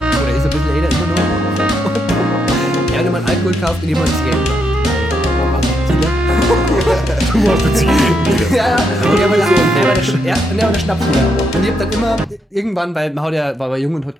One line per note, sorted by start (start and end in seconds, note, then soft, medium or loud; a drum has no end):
0.00 0.11 A#1 medium
0.00 0.18 D#4 loud
0.12 0.50 C2 loud
0.12 kick soft
0.12 snare medium
0.12 hi-hat pedal medium
0.12 ride medium
0.17 0.56 C#4 medium
0.51 0.90 C#2 medium
0.51 0.93 D#4 medium
0.51 kick soft
0.51 ride medium
0.91 1.29 F2 medium
0.91 1.54 D#4 medium
0.91 kick soft
0.91 snare medium
0.91 hi-hat pedal medium
0.91 ride medium
1.16 1.67 F3 medium
1.16 1.29 F3 medium
1.16 1.30 G#3 medium
1.16 1.67 A#3 medium
1.16 1.67 C4 medium
1.16 1.67 C#4 medium
1.16 1.30 C#4 medium
1.16 1.67 G#4 medium
1.16 ride medium
1.31 1.69 G2 medium
1.31 kick soft
1.56 1.75 D#4 medium
1.56 ride medium
1.69 2.08 G#2 loud
1.69 kick soft
1.69 snare medium
1.69 hi-hat pedal medium
1.69 ride medium
1.73 2.15 C#4 medium
1.95 ride soft
2.08 2.47 A#2 medium
2.08 3.19 F3 medium
2.08 2.33 F3 medium
2.08 2.33 G#3 medium
2.08 3.19 A#3 medium
2.08 3.19 C4 medium
2.08 3.19 C#4 medium
2.08 2.34 C#4 medium
2.08 3.19 G#4 medium
2.08 kick soft
2.08 ride medium
2.13 2.54 D#4 medium
2.48 2.87 C#3 loud
2.48 kick soft
2.48 snare medium
2.48 hi-hat pedal medium
2.48 ride medium
2.52 3.16 F4 medium
2.74 ride medium
2.88 3.26 A#2 medium
2.88 kick soft
2.88 ride medium
3.27 3.66 G2 loud
3.27 3.51 F3 medium
3.27 3.51 G#3 medium
3.27 3.52 C#4 medium
3.27 kick soft
3.27 snare medium
3.27 hi-hat pedal soft
3.27 ride medium
3.53 ride medium
3.67 4.05 F2 medium
3.67 kick soft
3.67 ride medium
3.93 4.11 C4 medium
3.93 snare medium
4.06 4.44 D#2 medium
4.06 4.36 D#4 medium
4.06 kick soft
4.06 snare medium
4.06 hi-hat pedal medium
4.06 ride medium
4.32 4.44 D#3 medium
4.32 4.44 G#3 medium
4.32 4.45 C4 medium
4.32 4.51 G4 medium
4.32 ride medium
4.46 4.84 C2 medium
4.46 4.63 G#4 medium
4.46 kick soft
4.46 ride medium
4.62 4.76 G4 medium
4.75 4.89 G#4 medium
4.85 5.23 D#2 loud
4.85 5.13 A#4 medium
4.85 kick soft
4.85 snare medium
4.85 hi-hat pedal medium
4.85 ride medium
5.10 5.61 F3 medium
5.10 5.61 C4 medium
5.10 5.61 C#4 medium
5.10 5.61 D#4 medium
5.10 5.28 G4 medium
5.10 5.61 G#4 medium
5.10 ride medium
5.24 5.62 C#2 medium
5.24 5.51 F4 medium
5.24 kick soft
5.24 ride medium
5.51 5.67 G#3 medium
5.63 6.02 C2 medium
5.63 5.92 C4 medium
5.63 kick soft
5.63 snare medium
5.63 hi-hat pedal medium
5.63 ride medium
5.89 6.02 F3 medium
5.89 6.02 G#3 medium
5.89 6.02 C4 medium
5.89 6.07 D#4 medium
6.02 6.41 C#2 medium
6.02 6.70 F4 loud
6.02 kick soft
6.02 ride medium
6.28 6.79 F3 medium
6.28 6.79 C4 medium
6.28 6.79 C#4 medium
6.28 6.79 D#4 medium
6.28 6.79 G#4 medium
6.42 6.80 A#1 loud
6.42 kick soft
6.42 snare medium
6.42 hi-hat pedal medium
6.42 ride medium
6.67 7.08 A#3 medium
6.67 ride medium
6.81 7.19 C2 medium
6.81 kick soft
6.81 ride medium
7.07 ride soft
7.20 7.59 A#1 medium
7.20 kick soft
7.20 snare medium
7.20 hi-hat pedal medium
7.20 ride medium
7.46 7.97 G3 medium
7.46 7.97 A#3 medium
7.46 7.97 E4 medium
7.46 7.84 G4 medium
7.46 ride medium
7.59 7.98 C2 medium
7.59 kick soft
7.59 ride medium
7.86 7.98 G3 medium
7.86 7.98 A#3 medium
7.86 7.99 C4 medium
7.86 7.99 E4 medium
7.86 8.23 E4 loud
7.86 7.99 G4 medium
7.98 8.37 E2 loud
7.98 kick soft
7.98 snare medium
7.98 hi-hat pedal medium
7.98 ride medium
8.25 8.38 F3 medium
8.25 8.38 C4 medium
8.25 8.34 C4 medium
8.25 8.38 D#4 medium
8.25 8.38 G#4 medium
8.25 ride medium
8.38 8.63 F2 medium
8.38 kick soft
8.38 ride medium
8.64 8.71 F2 soft
8.64 9.14 F3 medium
8.64 9.15 C4 medium
8.64 9.15 D#4 medium
8.64 9.15 G4 medium
8.64 9.14 G#4 medium
8.78 9.16 G2 loud
8.78 kick soft
8.78 snare medium
8.78 hi-hat pedal medium
8.78 ride medium
9.03 9.16 F3 medium
9.03 9.17 C4 medium
9.03 9.17 D#4 medium
9.03 9.41 G#4 loud
9.03 9.17 G#4 medium
9.03 ride medium
9.17 9.56 G#2 medium
9.17 kick soft
9.17 ride medium
9.46 9.81 F4 loud
9.56 9.95 A#2 loud
9.56 9.80 F3 medium
9.56 9.80 C4 medium
9.56 9.80 D#4 medium
9.56 9.81 G#4 medium
9.56 kick soft
9.56 snare medium
9.56 hi-hat pedal medium
9.56 ride medium
9.82 9.92 C4 loud
9.82 ride medium
9.95 10.34 C3 medium
9.95 kick soft
9.95 ride medium
10.35 10.74 F2 loud
10.35 kick soft
10.35 snare medium
10.35 hi-hat pedal medium
10.35 ride medium
10.61 10.74 G3 medium
10.61 10.74 A#3 medium
10.61 10.74 E4 medium
10.61 ride medium
10.74 11.13 E2 medium
10.74 kick soft
10.74 ride medium
11.00 11.51 G3 medium
11.00 11.51 A#3 medium
11.00 11.51 C4 medium
11.00 11.51 E4 medium
11.00 11.52 G4 medium
11.00 snare medium
11.13 11.38 C2 loud
11.13 11.37 G3 medium
11.13 11.38 A#3 medium
11.13 11.38 E4 medium
11.13 kick soft
11.13 snare medium
11.13 hi-hat pedal medium
11.13 ride medium
11.39 11.47 C2 soft
11.39 ride medium
11.53 11.92 F1 medium
11.53 11.77 D#3 medium
11.53 11.77 G#3 medium
11.53 11.78 C4 medium
11.53 12.19 C4 medium
11.53 12.19 D#4 medium
11.53 11.91 G#4 medium
11.53 kick soft
11.53 ride medium
11.92 12.24 G#1 medium
11.92 12.18 A#4 medium
11.92 kick soft
11.92 hi-hat pedal medium
11.92 ride medium
12.18 12.24 D#3 medium
12.18 12.24 G#3 medium
12.18 12.24 C4 medium
12.18 12.24 D#4 medium
12.18 12.24 G#4 medium
12.18 ride soft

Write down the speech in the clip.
Oder ist ein bisschen älter immer noch. Und er hat immer einen Alkohol gekauft und ich immer Zigaretten gebracht, weil ich war so der Dealer. Du warst der Zigarettendealer. ja, ja. war Und er war, der, so er war der, ja, und er war der Schnapsdealer. Und ich hab dann immer, irgendwann, weil man hat ja, war, war jung und hat